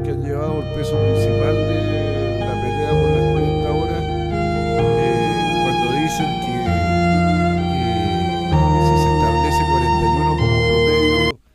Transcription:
Already playing: harp C2 G2 G3 F4 A#4
0.00 harp G4
0.24 harp F4
0.47 harp G3, violin D#5
0.70 harp A#4
0.93 harp G#1
1.17 harp F4
1.40 harp D#4
1.62 harp F4
1.88 harp G4
2.15 harp F4
2.40 harp G#3, violin G#5
2.66 harp A#4
2.90 harp D#2
3.14 harp F4
3.36 harp D#4, violin G5
3.60 harp F4
3.84 harp G4
4.08 harp F4
4.31 harp G#3, violin F5
4.54 harp A#4
4.78 harp A#1, violin G#5
5.01 harp F4
5.25 harp D#4
5.49 harp F4
5.72 harp G4
5.97 harp F4
6.19 harp G3, violin G5
6.43 harp C5
6.65 harp F2, violin F5
6.89 harp F4
7.13 harp D#4
7.36 harp F4
7.58 harp G4, violin G5
7.82 harp F4
8.05 harp G3
8.28 harp C5
8.51 harp D#2, violin A#5
8.74 harp F4
8.98 harp D#4
9.20 harp F4
9.45 harp G4
9.67 harp F4
9.92 harp G3
10.16 harp C5
10.38 harp A#2, violin C6
10.62 harp F4
10.87 harp D#4
11.13 harp F4

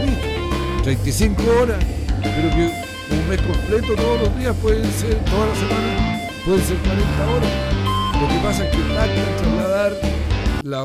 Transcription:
0.07 picked electric bass D1, electric slide guitar C5, kick, open hi-hat
0.23 electric slide guitar A4
0.36 electric slide guitar F4
0.51 picked electric bass C2, snare, open hi-hat
0.78 picked electric bass G1, kick
0.94 open hi-hat
1.22 picked electric bass D1, kick
1.37 picked electric bass C2, snare, open hi-hat
1.66 picked electric bass D1
1.81 picked electric bass D1, kick, open hi-hat
2.08 picked electric bass G1, kick
2.24 electric slide guitar F5, snare, open hi-hat
2.52 picked electric bass A1, kick
2.68 open hi-hat
2.83 electric slide guitar C5
3.10 picked electric bass D1, snare, open hi-hat
3.38 picked electric bass G1, electric slide guitar C5, kick
3.54 picked electric bass D1, kick, open hi-hat
3.83 electric slide guitar C5
3.97 picked electric bass C2, electric slide guitar D5, snare, open hi-hat
4.25 picked electric bass F1, kick
4.41 open hi-hat
4.68 picked electric bass G#1, kick
4.83 picked electric bass G1, snare, open hi-hat
5.11 picked electric bass D1, kick
5.26 picked electric bass D1, overdriven electric guitar D2 D3, kick, open hi-hat
5.54 picked electric bass G1, overdriven electric guitar G2 G3
5.70 electric slide guitar F5, snare, open hi-hat
5.97 picked electric bass A1, overdriven electric guitar A2 A3, kick
6.14 open hi-hat
6.29 electric slide guitar C5
6.56 picked electric bass D1, overdriven electric guitar D2, snare, open hi-hat
6.84 picked electric bass G1, overdriven electric guitar G2 G3, electric slide guitar C5, kick
6.99 picked electric bass D1, overdriven electric guitar D2 D3, kick, open hi-hat
7.28 electric slide guitar C5
7.42 picked electric bass C2, overdriven electric guitar C3 C4, electric slide guitar D5, snare, open hi-hat
7.70 picked electric bass G1, overdriven electric guitar G2 G3, kick
7.86 electric slide guitar C6, open hi-hat
8.13 picked electric bass D1, overdriven electric guitar D2 D3, electric slide guitar A5, kick
8.28 picked electric bass C2, overdriven electric guitar C3 C4, electric slide guitar G5, snare, open hi-hat
8.44 electric slide guitar F5
8.56 picked electric bass D1, overdriven electric guitar D2, electric slide guitar D5
8.72 picked electric bass D1, overdriven electric guitar D2 D3, electric slide guitar C5, kick, open hi-hat
8.89 electric slide guitar D5
9.00 picked electric bass G1, overdriven electric guitar G2 G3, kick
9.16 snare, open hi-hat
9.43 picked electric bass A1, overdriven electric guitar A2 A3, kick
9.60 open hi-hat
10.02 picked electric bass D1, overdriven electric guitar D2, snare, open hi-hat
10.30 picked electric bass G1, overdriven electric guitar G2 G3, kick
10.46 picked electric bass D1, overdriven electric guitar D2 D3, kick, open hi-hat

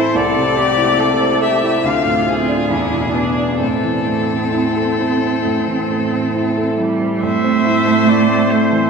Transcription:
Already playing: grand piano A2 E3 C4 E4 A4 C5, viola C4, cello E4, violin C5
0.15 grand piano C2, viola A3, cello A4, violin D5
0.36 grand piano C3
0.56 grand piano C4, cello G4
0.78 grand piano E4
0.99 grand piano A4, cello A4
1.20 grand piano C5
1.42 cello G4, grand piano A4, violin E5
1.63 grand piano E4
1.84 grand piano D2, viola C4, cello F4, violin F5
2.05 grand piano A2
2.26 grand piano C4, violin G#4
2.48 grand piano D4
2.70 grand piano E2, viola D4, cello E4
2.93 grand piano B2
3.14 grand piano B3, cello D4
3.37 grand piano D4
3.60 grand piano A2, cello C4, viola C4, violin A4
3.84 grand piano E3
4.07 grand piano A3
4.29 grand piano C4
4.53 grand piano E4
4.76 grand piano A4
4.99 grand piano E4
5.22 grand piano C4
5.45 grand piano A2
5.67 grand piano E3
5.90 grand piano A3
6.12 grand piano C4
6.35 grand piano E4
6.57 grand piano A4
6.78 cello G3, grand piano E4
7.01 grand piano C4
7.23 grand piano A2, cello A3, violin C5, viola E5
7.44 grand piano C4
7.65 grand piano E4
7.86 grand piano A3
8.07 grand piano E4, viola D5
8.29 grand piano C4
8.51 grand piano A3, viola C5
8.72 grand piano E3

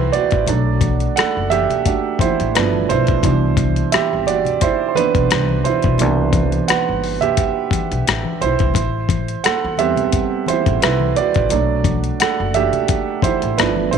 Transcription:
Already playing: grand piano G3 A3 C4 E4 G4 A4 B4 C5 E5 F#5 G5
0.12 grand piano F#4 D5, closed hi-hat, low conga
0.31 upright bass A1, kick, closed hi-hat
0.47 upright bass B1, grand piano F#3 A3 D4, closed hi-hat, muted conga, low conga
0.81 kick, closed hi-hat, high conga
1.00 closed hi-hat
1.16 grand piano A4 F#5, cross-stick, closed hi-hat, muted conga
1.37 upright bass F#1
1.50 grand piano G4 E5, closed hi-hat, muted conga, high conga
1.70 closed hi-hat, low conga
1.86 grand piano A3 D4 F#4, kick, closed hi-hat
2.19 grand piano E4 C5, muted upright bass stroke, kick, closed hi-hat, muted conga, high conga
2.40 upright bass A1, closed hi-hat
2.55 upright bass G1, grand piano B2 F3 A3 D4 E4 B4, cross-stick, closed hi-hat
2.73 high conga
2.89 upright bass B1, grand piano E4 C5, closed hi-hat, low conga
3.07 kick, closed hi-hat
3.23 upright bass C2, grand piano B2 E3 D4, kick, closed hi-hat, low conga
3.57 kick, closed hi-hat, high conga
3.76 closed hi-hat
3.92 grand piano G4 E5, muted upright bass stroke, cross-stick, closed hi-hat, muted conga
4.13 upright bass G1
4.26 grand piano F#4 D5, closed hi-hat, muted conga, high conga
4.45 closed hi-hat, low conga
4.61 grand piano E4 C5, kick, closed hi-hat, muted conga
4.89 grand piano C5
4.95 grand piano E3 B3 D4 B4, muted upright bass stroke, closed hi-hat, high conga
5.15 upright bass B1, kick, closed hi-hat
5.29 upright bass C2, cross-stick, closed hi-hat, muted conga
5.49 high conga
5.64 grand piano E4 C5, closed hi-hat, muted conga, low conga
5.82 upright bass B1, kick, closed hi-hat
5.98 upright bass C2, grand piano B2 E3 D4, closed hi-hat, muted conga, low conga
6.33 kick, closed hi-hat, muted conga, high conga
6.52 closed hi-hat
6.68 grand piano B4 F#5, muted upright bass stroke, cross-stick, closed hi-hat, muted conga
6.89 upright bass G1
7.04 open hi-hat
7.21 grand piano G4 E5, closed hi-hat, low conga
7.37 kick, closed hi-hat, muted conga
7.71 muted upright bass stroke, kick, closed hi-hat, high conga
7.92 upright bass B1, closed hi-hat
8.07 upright bass A1, cross-stick, closed hi-hat
8.25 high conga
8.41 upright bass B1, grand piano E4 C5, closed hi-hat, muted conga, low conga
8.59 upright bass C2, kick, closed hi-hat
8.74 upright bass A1, kick, closed hi-hat, muted conga, low conga
9.09 kick, closed hi-hat, muted conga, high conga
9.28 closed hi-hat
9.44 grand piano A4 F#5, muted upright bass stroke, cross-stick, closed hi-hat
9.64 upright bass E2
9.77 grand piano G3 B3 C4 G4 E5, closed hi-hat, muted conga, high conga
9.96 closed hi-hat, low conga
10.12 kick, closed hi-hat
10.46 grand piano E4 C5, muted upright bass stroke, closed hi-hat, high conga
10.66 upright bass A1, kick, closed hi-hat
10.80 upright bass C2, grand piano E4 B4, cross-stick, closed hi-hat, muted conga
11.00 high conga
11.16 grand piano F#4 D5, closed hi-hat, low conga
11.34 upright bass A1, kick, closed hi-hat
11.49 upright bass B1, grand piano F#3 A3 D4, closed hi-hat, muted conga, low conga
11.84 kick, closed hi-hat, high conga
12.04 closed hi-hat
12.20 grand piano A4 F#5, muted upright bass stroke, cross-stick, closed hi-hat, muted conga
12.40 upright bass F#1
12.54 grand piano A3 D4 F#4 G4 E5, closed hi-hat, high conga
12.72 closed hi-hat, low conga
12.88 kick, closed hi-hat, muted conga
13.22 grand piano E4 C5, muted upright bass stroke, kick, closed hi-hat, high conga
13.42 upright bass A1, closed hi-hat
13.57 upright bass G1, grand piano F3 A3 B3 D4 E4 B4, cross-stick, closed hi-hat, muted conga
13.76 high conga
13.91 upright bass B1, grand piano E4 C5, closed hi-hat, low conga

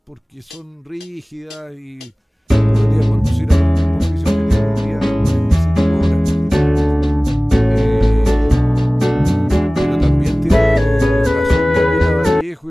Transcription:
0.51 closed hi-hat
1.00 closed hi-hat
1.50 closed hi-hat
2.01 closed hi-hat
2.50 upright bass A1, nylon-string guitar A2 G#3 C#4 E4, kick, cross-stick, snare, shaker
2.75 snare, shaker
3.00 snare
3.25 upright bass E2, kick, snare, shaker
3.50 upright bass E2, nylon-string guitar E3 G#3 C#4 E4, kick, cross-stick, snare, shaker
3.76 snare, shaker
4.00 upright bass E2, snare, shaker
4.26 nylon-string guitar G#3 C#4 E4, kick, cross-stick, snare, shaker
4.51 upright bass A1, nylon-string guitar A2, kick, snare, shaker
4.76 snare, shaker
5.01 nylon-string guitar G#3 C#4 E4, cross-stick, snare
5.26 upright bass E2, kick, snare, shaker
5.51 upright bass E2, nylon-string guitar E3, kick, snare, shaker
5.76 nylon-string guitar G#3 C#4 E4, cross-stick, snare, shaker
6.00 upright bass E2, snare
6.26 kick, snare, shaker
6.51 upright bass D2, nylon-string guitar D3 A3 C#4 F#4, kick, cross-stick, snare, shaker
6.76 snare, shaker
7.01 snare
7.25 upright bass A1, kick, snare, shaker
7.50 upright bass A1, nylon-string guitar A2 A3 C#4 F#4, kick, cross-stick, snare, shaker
7.76 snare, shaker
8.00 upright bass A1, snare
8.26 nylon-string guitar A3 D4 F#4, kick, cross-stick, snare, shaker
8.51 upright bass B1, nylon-string guitar B2, kick, snare, shaker
8.76 snare, shaker
9.01 nylon-string guitar A3 D4 F#4, cross-stick, snare, shaker
9.26 upright bass F#2, kick, snare, shaker
9.50 upright bass E2, nylon-string guitar E3 G#3 D4 F#4, kick, snare, shaker
9.75 nylon-string guitar G#3 D4 F#4, cross-stick, snare, shaker
10.00 upright bass C#2, snare
10.25 upright bass B1, kick, snare, shaker
10.50 upright bass A1, nylon-string guitar A3 C#4 G#4 B4, flute E5, kick, cross-stick, snare, shaker
10.75 flute C#5, snare, shaker
11.00 nylon-string guitar C#4 G#4 B4, snare, shaker
11.25 upright bass E2, flute B4, kick, snare, shaker
11.49 upright bass E2, nylon-string guitar E3, kick, cross-stick, snare, shaker
11.75 nylon-string guitar C#4 G#4 B4, snare, shaker
12.00 upright bass E2, snare
12.24 nylon-string guitar A3 C#4 F#4, flute A4, kick, cross-stick, snare, shaker

